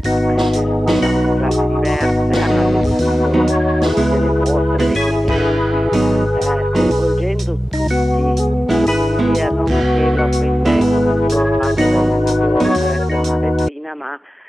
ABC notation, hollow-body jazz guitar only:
X:1
M:4/4
L:1/8
Q:"Swing" 1/4=123
K:G#m
V:1 name="Hollow-body jazz guitar"
z3 [F,B,D]3 z2 | z2 [F,B,D] z2 [F,B,D] z2 | [G,B,E] z2 [G,B,E] z4 | [F,B,D] z2 [F,B,D] z4 |
z3 [G,B,E] z [G,B,E] z2 | z3 [G,B,E]3 z2 | [F,B,D] z2 [F,B,D] z4 |]